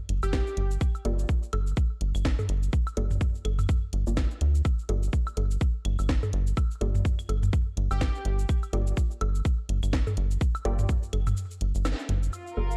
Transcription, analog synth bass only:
0, 0, Header, 1, 2, 480
1, 0, Start_track
1, 0, Key_signature, -2, "minor"
1, 0, Tempo, 480000
1, 811, Time_signature, 4, 2, 24, 8
1, 12763, End_track
2, 0, Start_track
2, 0, Title_t, "Analog synth bass"
2, 0, Program_c, 0, 38
2, 91, Note_on_c, 0, 31, 82
2, 206, Note_off_c, 0, 31, 0
2, 229, Note_on_c, 0, 31, 82
2, 422, Note_off_c, 0, 31, 0
2, 571, Note_on_c, 0, 31, 96
2, 776, Note_off_c, 0, 31, 0
2, 1050, Note_on_c, 0, 31, 95
2, 1256, Note_off_c, 0, 31, 0
2, 1530, Note_on_c, 0, 31, 84
2, 1736, Note_off_c, 0, 31, 0
2, 2010, Note_on_c, 0, 31, 80
2, 2125, Note_off_c, 0, 31, 0
2, 2148, Note_on_c, 0, 31, 84
2, 2341, Note_off_c, 0, 31, 0
2, 2490, Note_on_c, 0, 31, 99
2, 2696, Note_off_c, 0, 31, 0
2, 2971, Note_on_c, 0, 31, 97
2, 3176, Note_off_c, 0, 31, 0
2, 3450, Note_on_c, 0, 31, 83
2, 3656, Note_off_c, 0, 31, 0
2, 3931, Note_on_c, 0, 31, 85
2, 4046, Note_off_c, 0, 31, 0
2, 4070, Note_on_c, 0, 31, 90
2, 4262, Note_off_c, 0, 31, 0
2, 4412, Note_on_c, 0, 38, 84
2, 4617, Note_off_c, 0, 38, 0
2, 4890, Note_on_c, 0, 31, 98
2, 5096, Note_off_c, 0, 31, 0
2, 5370, Note_on_c, 0, 31, 85
2, 5576, Note_off_c, 0, 31, 0
2, 5851, Note_on_c, 0, 31, 81
2, 5966, Note_off_c, 0, 31, 0
2, 5990, Note_on_c, 0, 31, 84
2, 6182, Note_off_c, 0, 31, 0
2, 6331, Note_on_c, 0, 31, 98
2, 6536, Note_off_c, 0, 31, 0
2, 6811, Note_on_c, 0, 31, 96
2, 7016, Note_off_c, 0, 31, 0
2, 7290, Note_on_c, 0, 31, 83
2, 7496, Note_off_c, 0, 31, 0
2, 7770, Note_on_c, 0, 31, 81
2, 7885, Note_off_c, 0, 31, 0
2, 7908, Note_on_c, 0, 31, 85
2, 8102, Note_off_c, 0, 31, 0
2, 8251, Note_on_c, 0, 31, 98
2, 8456, Note_off_c, 0, 31, 0
2, 8730, Note_on_c, 0, 31, 96
2, 8936, Note_off_c, 0, 31, 0
2, 9211, Note_on_c, 0, 31, 83
2, 9416, Note_off_c, 0, 31, 0
2, 9690, Note_on_c, 0, 31, 79
2, 9806, Note_off_c, 0, 31, 0
2, 9829, Note_on_c, 0, 31, 85
2, 10022, Note_off_c, 0, 31, 0
2, 10171, Note_on_c, 0, 31, 97
2, 10376, Note_off_c, 0, 31, 0
2, 10650, Note_on_c, 0, 31, 97
2, 10856, Note_off_c, 0, 31, 0
2, 11131, Note_on_c, 0, 31, 82
2, 11336, Note_off_c, 0, 31, 0
2, 11611, Note_on_c, 0, 31, 80
2, 11726, Note_off_c, 0, 31, 0
2, 11749, Note_on_c, 0, 31, 85
2, 11942, Note_off_c, 0, 31, 0
2, 12090, Note_on_c, 0, 31, 99
2, 12296, Note_off_c, 0, 31, 0
2, 12570, Note_on_c, 0, 31, 94
2, 12763, Note_off_c, 0, 31, 0
2, 12763, End_track
0, 0, End_of_file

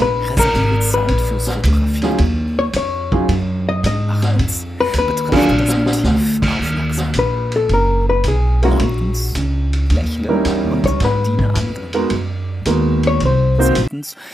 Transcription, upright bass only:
0, 0, Header, 1, 2, 480
1, 0, Start_track
1, 0, Key_signature, -6, "minor"
1, 0, Tempo, 550964
1, 1912, Time_signature, 4, 2, 24, 8
1, 12089, End_track
2, 0, Start_track
2, 0, Title_t, "Upright bass"
2, 0, Program_c, 0, 32
2, 0, Note_on_c, 0, 34, 83
2, 458, Note_off_c, 0, 34, 0
2, 469, Note_on_c, 0, 32, 90
2, 936, Note_off_c, 0, 32, 0
2, 950, Note_on_c, 0, 34, 84
2, 1417, Note_off_c, 0, 34, 0
2, 1424, Note_on_c, 0, 38, 95
2, 1893, Note_off_c, 0, 38, 0
2, 1910, Note_on_c, 0, 39, 93
2, 2376, Note_off_c, 0, 39, 0
2, 2383, Note_on_c, 0, 41, 93
2, 2852, Note_off_c, 0, 41, 0
2, 2860, Note_on_c, 0, 42, 96
2, 3331, Note_off_c, 0, 42, 0
2, 3339, Note_on_c, 0, 44, 92
2, 3810, Note_off_c, 0, 44, 0
2, 3823, Note_on_c, 0, 41, 92
2, 4292, Note_off_c, 0, 41, 0
2, 4302, Note_on_c, 0, 39, 87
2, 4771, Note_off_c, 0, 39, 0
2, 4786, Note_on_c, 0, 34, 96
2, 5252, Note_off_c, 0, 34, 0
2, 5257, Note_on_c, 0, 38, 93
2, 5729, Note_off_c, 0, 38, 0
2, 5744, Note_on_c, 0, 39, 88
2, 6212, Note_off_c, 0, 39, 0
2, 6224, Note_on_c, 0, 34, 85
2, 6693, Note_off_c, 0, 34, 0
2, 6702, Note_on_c, 0, 30, 86
2, 7171, Note_off_c, 0, 30, 0
2, 7182, Note_on_c, 0, 35, 87
2, 7651, Note_off_c, 0, 35, 0
2, 7662, Note_on_c, 0, 34, 85
2, 8132, Note_off_c, 0, 34, 0
2, 8146, Note_on_c, 0, 37, 85
2, 8614, Note_off_c, 0, 37, 0
2, 8625, Note_on_c, 0, 39, 85
2, 9093, Note_off_c, 0, 39, 0
2, 9105, Note_on_c, 0, 40, 90
2, 9263, Note_off_c, 0, 40, 0
2, 9263, Note_on_c, 0, 39, 58
2, 9427, Note_off_c, 0, 39, 0
2, 9438, Note_on_c, 0, 37, 69
2, 9580, Note_off_c, 0, 37, 0
2, 9585, Note_on_c, 0, 44, 87
2, 10053, Note_off_c, 0, 44, 0
2, 10066, Note_on_c, 0, 41, 83
2, 10534, Note_off_c, 0, 41, 0
2, 10544, Note_on_c, 0, 42, 85
2, 11013, Note_off_c, 0, 42, 0
2, 11027, Note_on_c, 0, 39, 98
2, 11495, Note_off_c, 0, 39, 0
2, 11505, Note_on_c, 0, 36, 84
2, 11974, Note_off_c, 0, 36, 0
2, 11983, Note_on_c, 0, 34, 90
2, 12089, Note_off_c, 0, 34, 0
2, 12089, End_track
0, 0, End_of_file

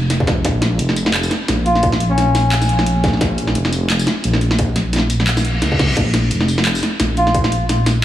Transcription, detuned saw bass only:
0, 0, Header, 1, 2, 480
1, 0, Start_track
1, 0, Key_signature, -5, "minor"
1, 0, Tempo, 344828
1, 626, Time_signature, 4, 2, 24, 8
1, 11201, End_track
2, 0, Start_track
2, 0, Title_t, "Detuned saw bass"
2, 0, Program_c, 0, 39
2, 0, Note_on_c, 0, 29, 97
2, 611, Note_off_c, 0, 29, 0
2, 628, Note_on_c, 0, 34, 104
2, 1090, Note_off_c, 0, 34, 0
2, 1108, Note_on_c, 0, 29, 97
2, 1810, Note_off_c, 0, 29, 0
2, 2068, Note_on_c, 0, 34, 101
2, 3010, Note_off_c, 0, 34, 0
2, 3030, Note_on_c, 0, 34, 97
2, 4451, Note_off_c, 0, 34, 0
2, 4467, Note_on_c, 0, 34, 98
2, 4930, Note_off_c, 0, 34, 0
2, 4946, Note_on_c, 0, 29, 103
2, 5649, Note_off_c, 0, 29, 0
2, 5913, Note_on_c, 0, 34, 99
2, 6853, Note_off_c, 0, 34, 0
2, 6870, Note_on_c, 0, 34, 98
2, 7811, Note_off_c, 0, 34, 0
2, 7827, Note_on_c, 0, 37, 96
2, 8290, Note_off_c, 0, 37, 0
2, 8306, Note_on_c, 0, 34, 98
2, 8769, Note_off_c, 0, 34, 0
2, 8782, Note_on_c, 0, 29, 97
2, 9487, Note_off_c, 0, 29, 0
2, 9745, Note_on_c, 0, 34, 103
2, 10688, Note_off_c, 0, 34, 0
2, 10704, Note_on_c, 0, 34, 101
2, 11201, Note_off_c, 0, 34, 0
2, 11201, End_track
0, 0, End_of_file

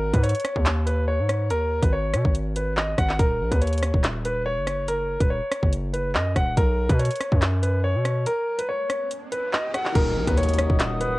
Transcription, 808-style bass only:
0, 0, Header, 1, 2, 480
1, 0, Start_track
1, 0, Key_signature, -6, "minor"
1, 0, Tempo, 422535
1, 1706, Time_signature, 4, 2, 24, 8
1, 12708, End_track
2, 0, Start_track
2, 0, Title_t, "808-style bass"
2, 0, Program_c, 0, 38
2, 0, Note_on_c, 0, 32, 107
2, 138, Note_off_c, 0, 32, 0
2, 152, Note_on_c, 0, 44, 104
2, 383, Note_off_c, 0, 44, 0
2, 634, Note_on_c, 0, 39, 109
2, 1353, Note_on_c, 0, 44, 100
2, 1370, Note_off_c, 0, 39, 0
2, 1706, Note_on_c, 0, 39, 93
2, 1723, Note_off_c, 0, 44, 0
2, 2055, Note_off_c, 0, 39, 0
2, 2073, Note_on_c, 0, 32, 107
2, 2426, Note_on_c, 0, 47, 99
2, 2443, Note_off_c, 0, 32, 0
2, 2547, Note_off_c, 0, 47, 0
2, 2554, Note_on_c, 0, 32, 104
2, 3353, Note_off_c, 0, 32, 0
2, 3385, Note_on_c, 0, 32, 104
2, 3616, Note_off_c, 0, 32, 0
2, 3626, Note_on_c, 0, 27, 105
2, 3866, Note_on_c, 0, 34, 105
2, 3883, Note_off_c, 0, 27, 0
2, 3987, Note_off_c, 0, 34, 0
2, 3993, Note_on_c, 0, 39, 100
2, 4454, Note_off_c, 0, 39, 0
2, 4474, Note_on_c, 0, 27, 109
2, 5193, Note_on_c, 0, 30, 103
2, 5210, Note_off_c, 0, 27, 0
2, 5877, Note_off_c, 0, 30, 0
2, 5912, Note_on_c, 0, 27, 102
2, 6143, Note_off_c, 0, 27, 0
2, 6394, Note_on_c, 0, 30, 112
2, 6986, Note_on_c, 0, 42, 95
2, 7003, Note_off_c, 0, 30, 0
2, 7214, Note_off_c, 0, 42, 0
2, 7225, Note_on_c, 0, 27, 106
2, 7456, Note_off_c, 0, 27, 0
2, 7466, Note_on_c, 0, 35, 110
2, 7818, Note_off_c, 0, 35, 0
2, 7832, Note_on_c, 0, 47, 101
2, 8063, Note_off_c, 0, 47, 0
2, 8314, Note_on_c, 0, 42, 110
2, 9033, Note_on_c, 0, 47, 102
2, 9050, Note_off_c, 0, 42, 0
2, 9386, Note_off_c, 0, 47, 0
2, 11306, Note_on_c, 0, 27, 108
2, 11546, Note_on_c, 0, 34, 101
2, 11563, Note_off_c, 0, 27, 0
2, 11667, Note_off_c, 0, 34, 0
2, 11672, Note_on_c, 0, 39, 105
2, 12134, Note_off_c, 0, 39, 0
2, 12154, Note_on_c, 0, 27, 108
2, 12708, Note_off_c, 0, 27, 0
2, 12708, End_track
0, 0, End_of_file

